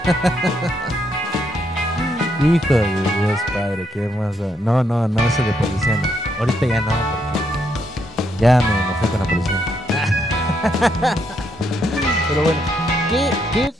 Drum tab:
CC |----------------|----------------|x---------------|x---------------|
HH |o-o-o-o-o-o-o-o-|o-o-o-o-o-o-o-o-|----------------|----o---o---o---|
SD |----o------oo---|----o------oo---|----------------|----o-------o---|
BD |o-o---o-o-----o-|--o---o-o-------|o---------------|o-----o-o-o-----|

CC |----------------|----------------|----------------|x-x-x-x-x-x-x-x-|
HH |o---o---o---o---|o---o---o---o---|o---o---o-------|----------------|
SD |----o-------o---|----o-----o-o---|----o-----o-oooo|----o-------oo--|
BD |o-----o-o-o---o-|o-----o-o-o-----|o-----o-o-o-----|o-----o-o-----oo|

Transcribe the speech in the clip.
Hijo de Dios, padre, qué hermoso. No, no, no, ese de policía no. Ahorita ya no, porque ya me enojé con la policía. Pero bueno, ¿Qué, qué?